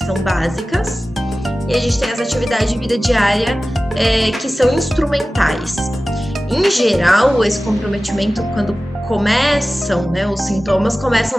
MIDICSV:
0, 0, Header, 1, 7, 480
1, 0, Start_track
1, 0, Tempo, 576923
1, 246, Time_signature, 4, 2, 24, 8
1, 9396, End_track
2, 0, Start_track
2, 0, Title_t, "Synth pluck"
2, 0, Program_c, 0, 84
2, 6, Note_on_c, 0, 77, 82
2, 100, Note_off_c, 0, 77, 0
2, 247, Note_on_c, 0, 75, 101
2, 340, Note_off_c, 0, 75, 0
2, 615, Note_on_c, 0, 77, 88
2, 698, Note_off_c, 0, 77, 0
2, 968, Note_on_c, 0, 79, 87
2, 1061, Note_off_c, 0, 79, 0
2, 1207, Note_on_c, 0, 77, 88
2, 1300, Note_off_c, 0, 77, 0
2, 1447, Note_on_c, 0, 75, 97
2, 1540, Note_off_c, 0, 75, 0
2, 1815, Note_on_c, 0, 74, 83
2, 1898, Note_off_c, 0, 74, 0
2, 2054, Note_on_c, 0, 74, 72
2, 2137, Note_off_c, 0, 74, 0
2, 2165, Note_on_c, 0, 75, 105
2, 2259, Note_off_c, 0, 75, 0
2, 2535, Note_on_c, 0, 77, 80
2, 2617, Note_off_c, 0, 77, 0
2, 2886, Note_on_c, 0, 79, 80
2, 2980, Note_off_c, 0, 79, 0
2, 3126, Note_on_c, 0, 77, 86
2, 3220, Note_off_c, 0, 77, 0
2, 3367, Note_on_c, 0, 75, 91
2, 3460, Note_off_c, 0, 75, 0
2, 3846, Note_on_c, 0, 77, 77
2, 3940, Note_off_c, 0, 77, 0
2, 4086, Note_on_c, 0, 75, 103
2, 4180, Note_off_c, 0, 75, 0
2, 4453, Note_on_c, 0, 77, 93
2, 4536, Note_off_c, 0, 77, 0
2, 4806, Note_on_c, 0, 79, 93
2, 4900, Note_off_c, 0, 79, 0
2, 5047, Note_on_c, 0, 77, 87
2, 5140, Note_off_c, 0, 77, 0
2, 5286, Note_on_c, 0, 75, 99
2, 5380, Note_off_c, 0, 75, 0
2, 5653, Note_on_c, 0, 74, 82
2, 5736, Note_off_c, 0, 74, 0
2, 5894, Note_on_c, 0, 74, 72
2, 5977, Note_off_c, 0, 74, 0
2, 6248, Note_on_c, 0, 75, 73
2, 6341, Note_off_c, 0, 75, 0
2, 6726, Note_on_c, 0, 79, 76
2, 6820, Note_off_c, 0, 79, 0
2, 6966, Note_on_c, 0, 77, 102
2, 7311, Note_off_c, 0, 77, 0
2, 7447, Note_on_c, 0, 77, 79
2, 7792, Note_off_c, 0, 77, 0
2, 8166, Note_on_c, 0, 75, 81
2, 8260, Note_off_c, 0, 75, 0
2, 8648, Note_on_c, 0, 79, 82
2, 8741, Note_off_c, 0, 79, 0
2, 8886, Note_on_c, 0, 74, 104
2, 9231, Note_off_c, 0, 74, 0
2, 9396, End_track
3, 0, Start_track
3, 0, Title_t, "Synth stab"
3, 0, Program_c, 1, 62
3, 246, Note_on_c, 1, 55, 95
3, 248, Note_on_c, 1, 60, 89
3, 249, Note_on_c, 1, 63, 88
3, 251, Note_on_c, 1, 72, 106
3, 414, Note_off_c, 1, 55, 0
3, 415, Note_off_c, 1, 60, 0
3, 415, Note_off_c, 1, 63, 0
3, 416, Note_off_c, 1, 72, 0
3, 612, Note_on_c, 1, 55, 78
3, 614, Note_on_c, 1, 60, 71
3, 615, Note_on_c, 1, 63, 72
3, 617, Note_on_c, 1, 72, 84
3, 771, Note_off_c, 1, 55, 0
3, 772, Note_off_c, 1, 60, 0
3, 773, Note_off_c, 1, 63, 0
3, 774, Note_off_c, 1, 72, 0
3, 965, Note_on_c, 1, 55, 83
3, 967, Note_on_c, 1, 60, 78
3, 968, Note_on_c, 1, 63, 76
3, 970, Note_on_c, 1, 72, 86
3, 1133, Note_off_c, 1, 55, 0
3, 1134, Note_off_c, 1, 60, 0
3, 1135, Note_off_c, 1, 63, 0
3, 1136, Note_off_c, 1, 72, 0
3, 1205, Note_on_c, 1, 55, 96
3, 1207, Note_on_c, 1, 58, 93
3, 1208, Note_on_c, 1, 62, 91
3, 1210, Note_on_c, 1, 70, 108
3, 1543, Note_off_c, 1, 55, 0
3, 1543, Note_off_c, 1, 58, 0
3, 1544, Note_off_c, 1, 62, 0
3, 1545, Note_off_c, 1, 70, 0
3, 1571, Note_on_c, 1, 55, 78
3, 1572, Note_on_c, 1, 58, 74
3, 1574, Note_on_c, 1, 62, 77
3, 1576, Note_on_c, 1, 70, 89
3, 1730, Note_off_c, 1, 55, 0
3, 1731, Note_off_c, 1, 58, 0
3, 1732, Note_off_c, 1, 62, 0
3, 1733, Note_off_c, 1, 70, 0
3, 1924, Note_on_c, 1, 55, 76
3, 1925, Note_on_c, 1, 58, 71
3, 1928, Note_on_c, 1, 62, 69
3, 1928, Note_on_c, 1, 70, 89
3, 2093, Note_off_c, 1, 55, 0
3, 2093, Note_off_c, 1, 58, 0
3, 2095, Note_off_c, 1, 62, 0
3, 2095, Note_off_c, 1, 70, 0
3, 2163, Note_on_c, 1, 55, 98
3, 2165, Note_on_c, 1, 60, 90
3, 2165, Note_on_c, 1, 63, 87
3, 2167, Note_on_c, 1, 72, 101
3, 2609, Note_off_c, 1, 55, 0
3, 2609, Note_off_c, 1, 60, 0
3, 2610, Note_off_c, 1, 63, 0
3, 2611, Note_off_c, 1, 72, 0
3, 2885, Note_on_c, 1, 55, 81
3, 2886, Note_on_c, 1, 60, 77
3, 2888, Note_on_c, 1, 63, 72
3, 2889, Note_on_c, 1, 72, 93
3, 3053, Note_off_c, 1, 55, 0
3, 3054, Note_off_c, 1, 60, 0
3, 3055, Note_off_c, 1, 63, 0
3, 3055, Note_off_c, 1, 72, 0
3, 3122, Note_on_c, 1, 57, 94
3, 3124, Note_on_c, 1, 60, 88
3, 3126, Note_on_c, 1, 65, 88
3, 3128, Note_on_c, 1, 72, 109
3, 3461, Note_off_c, 1, 57, 0
3, 3462, Note_off_c, 1, 60, 0
3, 3463, Note_off_c, 1, 65, 0
3, 3464, Note_off_c, 1, 72, 0
3, 3490, Note_on_c, 1, 57, 81
3, 3493, Note_on_c, 1, 60, 74
3, 3494, Note_on_c, 1, 65, 74
3, 3495, Note_on_c, 1, 72, 88
3, 3650, Note_off_c, 1, 57, 0
3, 3651, Note_off_c, 1, 60, 0
3, 3652, Note_off_c, 1, 65, 0
3, 3653, Note_off_c, 1, 72, 0
3, 4084, Note_on_c, 1, 55, 99
3, 4085, Note_on_c, 1, 60, 90
3, 4087, Note_on_c, 1, 63, 88
3, 4088, Note_on_c, 1, 72, 106
3, 4253, Note_off_c, 1, 55, 0
3, 4253, Note_off_c, 1, 60, 0
3, 4254, Note_off_c, 1, 63, 0
3, 4255, Note_off_c, 1, 72, 0
3, 4451, Note_on_c, 1, 55, 75
3, 4454, Note_on_c, 1, 60, 68
3, 4455, Note_on_c, 1, 63, 70
3, 4457, Note_on_c, 1, 72, 87
3, 4611, Note_off_c, 1, 55, 0
3, 4612, Note_off_c, 1, 60, 0
3, 4612, Note_off_c, 1, 63, 0
3, 4614, Note_off_c, 1, 72, 0
3, 4804, Note_on_c, 1, 55, 84
3, 4806, Note_on_c, 1, 60, 75
3, 4807, Note_on_c, 1, 63, 78
3, 4809, Note_on_c, 1, 72, 92
3, 4973, Note_off_c, 1, 55, 0
3, 4974, Note_off_c, 1, 60, 0
3, 4974, Note_off_c, 1, 63, 0
3, 4975, Note_off_c, 1, 72, 0
3, 5045, Note_on_c, 1, 55, 98
3, 5047, Note_on_c, 1, 58, 89
3, 5049, Note_on_c, 1, 62, 89
3, 5050, Note_on_c, 1, 70, 106
3, 5382, Note_off_c, 1, 55, 0
3, 5384, Note_off_c, 1, 58, 0
3, 5384, Note_off_c, 1, 62, 0
3, 5385, Note_off_c, 1, 70, 0
3, 5412, Note_on_c, 1, 55, 82
3, 5412, Note_on_c, 1, 58, 72
3, 5415, Note_on_c, 1, 62, 75
3, 5416, Note_on_c, 1, 70, 85
3, 5571, Note_off_c, 1, 55, 0
3, 5571, Note_off_c, 1, 58, 0
3, 5572, Note_off_c, 1, 62, 0
3, 5573, Note_off_c, 1, 70, 0
3, 5765, Note_on_c, 1, 55, 77
3, 5766, Note_on_c, 1, 58, 70
3, 5768, Note_on_c, 1, 62, 68
3, 5770, Note_on_c, 1, 70, 87
3, 5933, Note_off_c, 1, 55, 0
3, 5934, Note_off_c, 1, 58, 0
3, 5935, Note_off_c, 1, 62, 0
3, 5936, Note_off_c, 1, 70, 0
3, 6003, Note_on_c, 1, 55, 92
3, 6005, Note_on_c, 1, 60, 83
3, 6007, Note_on_c, 1, 63, 84
3, 6008, Note_on_c, 1, 72, 97
3, 6342, Note_off_c, 1, 55, 0
3, 6343, Note_off_c, 1, 60, 0
3, 6343, Note_off_c, 1, 63, 0
3, 6344, Note_off_c, 1, 72, 0
3, 6370, Note_on_c, 1, 55, 74
3, 6371, Note_on_c, 1, 60, 66
3, 6374, Note_on_c, 1, 63, 67
3, 6375, Note_on_c, 1, 72, 82
3, 6530, Note_off_c, 1, 55, 0
3, 6531, Note_off_c, 1, 60, 0
3, 6532, Note_off_c, 1, 63, 0
3, 6532, Note_off_c, 1, 72, 0
3, 6722, Note_on_c, 1, 55, 77
3, 6723, Note_on_c, 1, 60, 70
3, 6725, Note_on_c, 1, 63, 72
3, 6726, Note_on_c, 1, 72, 88
3, 6892, Note_off_c, 1, 55, 0
3, 6892, Note_off_c, 1, 60, 0
3, 6893, Note_off_c, 1, 63, 0
3, 6894, Note_off_c, 1, 72, 0
3, 6961, Note_on_c, 1, 57, 93
3, 6963, Note_on_c, 1, 60, 86
3, 6964, Note_on_c, 1, 65, 88
3, 6966, Note_on_c, 1, 72, 102
3, 7852, Note_off_c, 1, 57, 0
3, 7852, Note_off_c, 1, 60, 0
3, 7853, Note_off_c, 1, 65, 0
3, 7854, Note_off_c, 1, 72, 0
3, 7922, Note_on_c, 1, 55, 93
3, 7923, Note_on_c, 1, 60, 80
3, 7924, Note_on_c, 1, 63, 79
3, 7926, Note_on_c, 1, 72, 100
3, 8261, Note_off_c, 1, 55, 0
3, 8261, Note_off_c, 1, 60, 0
3, 8262, Note_off_c, 1, 63, 0
3, 8263, Note_off_c, 1, 72, 0
3, 8288, Note_on_c, 1, 55, 74
3, 8291, Note_on_c, 1, 60, 68
3, 8292, Note_on_c, 1, 63, 69
3, 8293, Note_on_c, 1, 72, 83
3, 8449, Note_off_c, 1, 55, 0
3, 8450, Note_off_c, 1, 60, 0
3, 8451, Note_off_c, 1, 63, 0
3, 8452, Note_off_c, 1, 72, 0
3, 8641, Note_on_c, 1, 55, 75
3, 8643, Note_on_c, 1, 60, 72
3, 8644, Note_on_c, 1, 63, 70
3, 8646, Note_on_c, 1, 72, 86
3, 8811, Note_off_c, 1, 55, 0
3, 8812, Note_off_c, 1, 60, 0
3, 8813, Note_off_c, 1, 63, 0
3, 8814, Note_off_c, 1, 72, 0
3, 8882, Note_on_c, 1, 55, 91
3, 8884, Note_on_c, 1, 58, 84
3, 8885, Note_on_c, 1, 62, 82
3, 8888, Note_on_c, 1, 70, 100
3, 9052, Note_off_c, 1, 55, 0
3, 9053, Note_off_c, 1, 58, 0
3, 9053, Note_off_c, 1, 62, 0
3, 9055, Note_off_c, 1, 70, 0
3, 9249, Note_on_c, 1, 55, 77
3, 9252, Note_on_c, 1, 58, 68
3, 9254, Note_on_c, 1, 62, 72
3, 9255, Note_on_c, 1, 70, 81
3, 9396, Note_off_c, 1, 55, 0
3, 9396, Note_off_c, 1, 58, 0
3, 9396, Note_off_c, 1, 62, 0
3, 9396, Note_off_c, 1, 70, 0
3, 9396, End_track
4, 0, Start_track
4, 0, Title_t, "Ambient pad"
4, 0, Program_c, 2, 92
4, 0, Note_on_c, 2, 48, 79
4, 0, Note_on_c, 2, 57, 71
4, 0, Note_on_c, 2, 65, 82
4, 237, Note_off_c, 2, 48, 0
4, 237, Note_off_c, 2, 57, 0
4, 237, Note_off_c, 2, 65, 0
4, 247, Note_on_c, 2, 67, 85
4, 248, Note_on_c, 2, 51, 77
4, 248, Note_on_c, 2, 60, 73
4, 1198, Note_off_c, 2, 51, 0
4, 1198, Note_off_c, 2, 60, 0
4, 1206, Note_on_c, 2, 58, 73
4, 1207, Note_on_c, 2, 50, 73
4, 2157, Note_off_c, 2, 50, 0
4, 2157, Note_off_c, 2, 58, 0
4, 2165, Note_on_c, 2, 60, 73
4, 2166, Note_on_c, 2, 51, 79
4, 3098, Note_off_c, 2, 67, 0
4, 3116, Note_off_c, 2, 60, 0
4, 3117, Note_off_c, 2, 51, 0
4, 3128, Note_on_c, 2, 48, 73
4, 3128, Note_on_c, 2, 57, 67
4, 3128, Note_on_c, 2, 65, 85
4, 4077, Note_off_c, 2, 48, 0
4, 4078, Note_off_c, 2, 57, 0
4, 4078, Note_off_c, 2, 65, 0
4, 4085, Note_on_c, 2, 60, 70
4, 4085, Note_on_c, 2, 67, 88
4, 4086, Note_on_c, 2, 51, 75
4, 5037, Note_off_c, 2, 51, 0
4, 5037, Note_off_c, 2, 60, 0
4, 5046, Note_on_c, 2, 50, 74
4, 5046, Note_on_c, 2, 58, 72
4, 5987, Note_off_c, 2, 67, 0
4, 5997, Note_off_c, 2, 50, 0
4, 5997, Note_off_c, 2, 58, 0
4, 6007, Note_on_c, 2, 51, 75
4, 6008, Note_on_c, 2, 60, 64
4, 6008, Note_on_c, 2, 67, 84
4, 6957, Note_off_c, 2, 51, 0
4, 6958, Note_off_c, 2, 60, 0
4, 6958, Note_off_c, 2, 67, 0
4, 6964, Note_on_c, 2, 48, 71
4, 6965, Note_on_c, 2, 57, 68
4, 6965, Note_on_c, 2, 65, 79
4, 7916, Note_off_c, 2, 48, 0
4, 7916, Note_off_c, 2, 57, 0
4, 7916, Note_off_c, 2, 65, 0
4, 7926, Note_on_c, 2, 51, 75
4, 7926, Note_on_c, 2, 60, 66
4, 7927, Note_on_c, 2, 67, 85
4, 8877, Note_off_c, 2, 51, 0
4, 8877, Note_off_c, 2, 60, 0
4, 8887, Note_on_c, 2, 50, 72
4, 8887, Note_on_c, 2, 58, 66
4, 9396, Note_off_c, 2, 50, 0
4, 9396, Note_off_c, 2, 58, 0
4, 9396, Note_off_c, 2, 67, 0
4, 9396, End_track
5, 0, Start_track
5, 0, Title_t, "Fretless electric bass"
5, 0, Program_c, 3, 35
5, 6, Note_on_c, 3, 29, 99
5, 220, Note_off_c, 3, 29, 0
5, 246, Note_on_c, 3, 36, 104
5, 460, Note_off_c, 3, 36, 0
5, 614, Note_on_c, 3, 34, 92
5, 927, Note_off_c, 3, 34, 0
5, 967, Note_on_c, 3, 36, 87
5, 1180, Note_off_c, 3, 36, 0
5, 1206, Note_on_c, 3, 31, 97
5, 1632, Note_off_c, 3, 31, 0
5, 1928, Note_on_c, 3, 31, 100
5, 2040, Note_off_c, 3, 31, 0
5, 2167, Note_on_c, 3, 36, 105
5, 2380, Note_off_c, 3, 36, 0
5, 2535, Note_on_c, 3, 34, 88
5, 2848, Note_off_c, 3, 34, 0
5, 2887, Note_on_c, 3, 36, 85
5, 3100, Note_off_c, 3, 36, 0
5, 3128, Note_on_c, 3, 29, 100
5, 3554, Note_off_c, 3, 29, 0
5, 3847, Note_on_c, 3, 29, 97
5, 4060, Note_off_c, 3, 29, 0
5, 4086, Note_on_c, 3, 36, 106
5, 4299, Note_off_c, 3, 36, 0
5, 4455, Note_on_c, 3, 34, 87
5, 4768, Note_off_c, 3, 34, 0
5, 4807, Note_on_c, 3, 36, 89
5, 5020, Note_off_c, 3, 36, 0
5, 5048, Note_on_c, 3, 31, 99
5, 5474, Note_off_c, 3, 31, 0
5, 5767, Note_on_c, 3, 31, 95
5, 5880, Note_off_c, 3, 31, 0
5, 6007, Note_on_c, 3, 36, 73
5, 6934, Note_off_c, 3, 36, 0
5, 6967, Note_on_c, 3, 29, 76
5, 7894, Note_off_c, 3, 29, 0
5, 7927, Note_on_c, 3, 36, 77
5, 8853, Note_off_c, 3, 36, 0
5, 8887, Note_on_c, 3, 31, 79
5, 9396, Note_off_c, 3, 31, 0
5, 9396, End_track
6, 0, Start_track
6, 0, Title_t, "Downlifter"
6, 0, Program_c, 4, 103
6, 6006, Note_on_c, 4, 60, 77
6, 9396, Note_off_c, 4, 60, 0
6, 9396, End_track
7, 0, Start_track
7, 0, Title_t, "Drums"
7, 6, Note_on_c, 9, 42, 66
7, 6, Note_on_c, 9, 82, 48
7, 8, Note_on_c, 9, 61, 73
7, 89, Note_off_c, 9, 42, 0
7, 89, Note_off_c, 9, 82, 0
7, 92, Note_off_c, 9, 61, 0
7, 130, Note_on_c, 9, 37, 83
7, 133, Note_on_c, 9, 82, 84
7, 214, Note_off_c, 9, 37, 0
7, 217, Note_off_c, 9, 82, 0
7, 246, Note_on_c, 9, 36, 109
7, 246, Note_on_c, 9, 82, 82
7, 329, Note_off_c, 9, 36, 0
7, 329, Note_off_c, 9, 82, 0
7, 371, Note_on_c, 9, 82, 48
7, 455, Note_off_c, 9, 82, 0
7, 484, Note_on_c, 9, 42, 73
7, 484, Note_on_c, 9, 82, 50
7, 485, Note_on_c, 9, 37, 103
7, 567, Note_off_c, 9, 42, 0
7, 567, Note_off_c, 9, 82, 0
7, 568, Note_off_c, 9, 37, 0
7, 612, Note_on_c, 9, 82, 80
7, 614, Note_on_c, 9, 36, 95
7, 695, Note_off_c, 9, 82, 0
7, 697, Note_off_c, 9, 36, 0
7, 724, Note_on_c, 9, 60, 61
7, 725, Note_on_c, 9, 37, 92
7, 725, Note_on_c, 9, 82, 79
7, 807, Note_off_c, 9, 60, 0
7, 808, Note_off_c, 9, 37, 0
7, 808, Note_off_c, 9, 82, 0
7, 853, Note_on_c, 9, 82, 61
7, 936, Note_off_c, 9, 82, 0
7, 966, Note_on_c, 9, 42, 84
7, 966, Note_on_c, 9, 82, 60
7, 1049, Note_off_c, 9, 42, 0
7, 1049, Note_off_c, 9, 82, 0
7, 1095, Note_on_c, 9, 82, 75
7, 1098, Note_on_c, 9, 60, 74
7, 1179, Note_off_c, 9, 82, 0
7, 1181, Note_off_c, 9, 60, 0
7, 1204, Note_on_c, 9, 82, 76
7, 1287, Note_off_c, 9, 82, 0
7, 1336, Note_on_c, 9, 82, 61
7, 1419, Note_off_c, 9, 82, 0
7, 1447, Note_on_c, 9, 42, 72
7, 1447, Note_on_c, 9, 82, 53
7, 1452, Note_on_c, 9, 60, 78
7, 1530, Note_off_c, 9, 42, 0
7, 1530, Note_off_c, 9, 82, 0
7, 1535, Note_off_c, 9, 60, 0
7, 1573, Note_on_c, 9, 36, 98
7, 1574, Note_on_c, 9, 82, 75
7, 1656, Note_off_c, 9, 36, 0
7, 1657, Note_off_c, 9, 82, 0
7, 1688, Note_on_c, 9, 39, 95
7, 1688, Note_on_c, 9, 82, 72
7, 1692, Note_on_c, 9, 60, 74
7, 1771, Note_off_c, 9, 82, 0
7, 1772, Note_off_c, 9, 39, 0
7, 1775, Note_off_c, 9, 60, 0
7, 1814, Note_on_c, 9, 82, 43
7, 1897, Note_off_c, 9, 82, 0
7, 1927, Note_on_c, 9, 42, 68
7, 1927, Note_on_c, 9, 82, 47
7, 1930, Note_on_c, 9, 61, 78
7, 2010, Note_off_c, 9, 42, 0
7, 2010, Note_off_c, 9, 82, 0
7, 2013, Note_off_c, 9, 61, 0
7, 2054, Note_on_c, 9, 82, 84
7, 2138, Note_off_c, 9, 82, 0
7, 2167, Note_on_c, 9, 36, 109
7, 2167, Note_on_c, 9, 82, 81
7, 2250, Note_off_c, 9, 36, 0
7, 2250, Note_off_c, 9, 82, 0
7, 2294, Note_on_c, 9, 82, 44
7, 2377, Note_off_c, 9, 82, 0
7, 2406, Note_on_c, 9, 42, 69
7, 2406, Note_on_c, 9, 82, 51
7, 2490, Note_off_c, 9, 42, 0
7, 2490, Note_off_c, 9, 82, 0
7, 2534, Note_on_c, 9, 82, 82
7, 2535, Note_on_c, 9, 36, 100
7, 2617, Note_off_c, 9, 82, 0
7, 2618, Note_off_c, 9, 36, 0
7, 2645, Note_on_c, 9, 60, 61
7, 2647, Note_on_c, 9, 37, 93
7, 2647, Note_on_c, 9, 82, 84
7, 2728, Note_off_c, 9, 60, 0
7, 2730, Note_off_c, 9, 37, 0
7, 2730, Note_off_c, 9, 82, 0
7, 2774, Note_on_c, 9, 82, 65
7, 2857, Note_off_c, 9, 82, 0
7, 2886, Note_on_c, 9, 37, 93
7, 2887, Note_on_c, 9, 42, 83
7, 2887, Note_on_c, 9, 82, 58
7, 2969, Note_off_c, 9, 37, 0
7, 2970, Note_off_c, 9, 42, 0
7, 2970, Note_off_c, 9, 82, 0
7, 3017, Note_on_c, 9, 82, 78
7, 3018, Note_on_c, 9, 60, 77
7, 3100, Note_off_c, 9, 82, 0
7, 3101, Note_off_c, 9, 60, 0
7, 3124, Note_on_c, 9, 82, 78
7, 3129, Note_on_c, 9, 36, 99
7, 3208, Note_off_c, 9, 82, 0
7, 3212, Note_off_c, 9, 36, 0
7, 3254, Note_on_c, 9, 37, 92
7, 3257, Note_on_c, 9, 82, 58
7, 3337, Note_off_c, 9, 37, 0
7, 3340, Note_off_c, 9, 82, 0
7, 3367, Note_on_c, 9, 36, 116
7, 3368, Note_on_c, 9, 42, 72
7, 3368, Note_on_c, 9, 82, 53
7, 3371, Note_on_c, 9, 60, 77
7, 3450, Note_off_c, 9, 36, 0
7, 3451, Note_off_c, 9, 42, 0
7, 3451, Note_off_c, 9, 82, 0
7, 3454, Note_off_c, 9, 60, 0
7, 3494, Note_on_c, 9, 82, 73
7, 3577, Note_off_c, 9, 82, 0
7, 3608, Note_on_c, 9, 82, 70
7, 3609, Note_on_c, 9, 37, 89
7, 3609, Note_on_c, 9, 39, 87
7, 3611, Note_on_c, 9, 60, 73
7, 3691, Note_off_c, 9, 82, 0
7, 3692, Note_off_c, 9, 37, 0
7, 3692, Note_off_c, 9, 39, 0
7, 3694, Note_off_c, 9, 60, 0
7, 3735, Note_on_c, 9, 82, 42
7, 3818, Note_off_c, 9, 82, 0
7, 3847, Note_on_c, 9, 42, 67
7, 3847, Note_on_c, 9, 82, 49
7, 3849, Note_on_c, 9, 61, 78
7, 3931, Note_off_c, 9, 42, 0
7, 3931, Note_off_c, 9, 82, 0
7, 3932, Note_off_c, 9, 61, 0
7, 3972, Note_on_c, 9, 37, 86
7, 3975, Note_on_c, 9, 82, 84
7, 4055, Note_off_c, 9, 37, 0
7, 4058, Note_off_c, 9, 82, 0
7, 4086, Note_on_c, 9, 82, 83
7, 4087, Note_on_c, 9, 36, 110
7, 4169, Note_off_c, 9, 82, 0
7, 4170, Note_off_c, 9, 36, 0
7, 4213, Note_on_c, 9, 82, 44
7, 4296, Note_off_c, 9, 82, 0
7, 4325, Note_on_c, 9, 60, 47
7, 4326, Note_on_c, 9, 37, 102
7, 4326, Note_on_c, 9, 42, 69
7, 4326, Note_on_c, 9, 82, 55
7, 4409, Note_off_c, 9, 42, 0
7, 4409, Note_off_c, 9, 60, 0
7, 4409, Note_off_c, 9, 82, 0
7, 4410, Note_off_c, 9, 37, 0
7, 4453, Note_on_c, 9, 82, 78
7, 4455, Note_on_c, 9, 36, 99
7, 4536, Note_off_c, 9, 82, 0
7, 4538, Note_off_c, 9, 36, 0
7, 4565, Note_on_c, 9, 60, 64
7, 4567, Note_on_c, 9, 37, 94
7, 4567, Note_on_c, 9, 82, 84
7, 4648, Note_off_c, 9, 60, 0
7, 4650, Note_off_c, 9, 37, 0
7, 4650, Note_off_c, 9, 82, 0
7, 4694, Note_on_c, 9, 82, 63
7, 4777, Note_off_c, 9, 82, 0
7, 4807, Note_on_c, 9, 42, 79
7, 4807, Note_on_c, 9, 82, 60
7, 4890, Note_off_c, 9, 42, 0
7, 4890, Note_off_c, 9, 82, 0
7, 4937, Note_on_c, 9, 60, 74
7, 4937, Note_on_c, 9, 82, 75
7, 5020, Note_off_c, 9, 60, 0
7, 5020, Note_off_c, 9, 82, 0
7, 5046, Note_on_c, 9, 82, 79
7, 5129, Note_off_c, 9, 82, 0
7, 5177, Note_on_c, 9, 82, 60
7, 5260, Note_off_c, 9, 82, 0
7, 5288, Note_on_c, 9, 42, 75
7, 5288, Note_on_c, 9, 82, 51
7, 5291, Note_on_c, 9, 60, 73
7, 5371, Note_off_c, 9, 42, 0
7, 5371, Note_off_c, 9, 82, 0
7, 5374, Note_off_c, 9, 60, 0
7, 5414, Note_on_c, 9, 82, 73
7, 5497, Note_off_c, 9, 82, 0
7, 5528, Note_on_c, 9, 82, 69
7, 5529, Note_on_c, 9, 39, 95
7, 5531, Note_on_c, 9, 60, 73
7, 5612, Note_off_c, 9, 39, 0
7, 5612, Note_off_c, 9, 82, 0
7, 5615, Note_off_c, 9, 60, 0
7, 5655, Note_on_c, 9, 82, 41
7, 5738, Note_off_c, 9, 82, 0
7, 5767, Note_on_c, 9, 42, 67
7, 5767, Note_on_c, 9, 82, 48
7, 5770, Note_on_c, 9, 61, 77
7, 5850, Note_off_c, 9, 42, 0
7, 5850, Note_off_c, 9, 82, 0
7, 5853, Note_off_c, 9, 61, 0
7, 5894, Note_on_c, 9, 82, 82
7, 5978, Note_off_c, 9, 82, 0
7, 9396, End_track
0, 0, End_of_file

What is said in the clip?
são básicas, e a gente tem as atividades de vida diária é, que são instrumentais. Em geral, esse comprometimento, quando começam, né, os sintomas começam